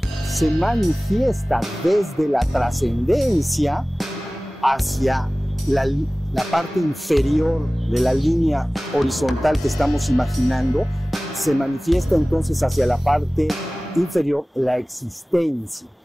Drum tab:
CC |x--------|---------|---------|---------|
HH |---x--x--|x--x--x--|x--x--x--|x--x-----|
SD |------o--|------o--|------o--|------o--|
T2 |---------|---------|---------|-------o-|
FT |---------|---------|---------|--------o|
BD |o--------|o--------|o--------|o--------|

CC |x--------|---------|
HH |x--x--x--|x--x--x--|
SD |------o--|------o--|
T2 |---------|---------|
FT |---------|---------|
BD |o--------|o--------|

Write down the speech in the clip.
se manifiesta desde la trascendencia hacia la, la parte inferior de la línea horizontal que estamos imaginando, se manifiesta entonces hacia la parte inferior la existencia.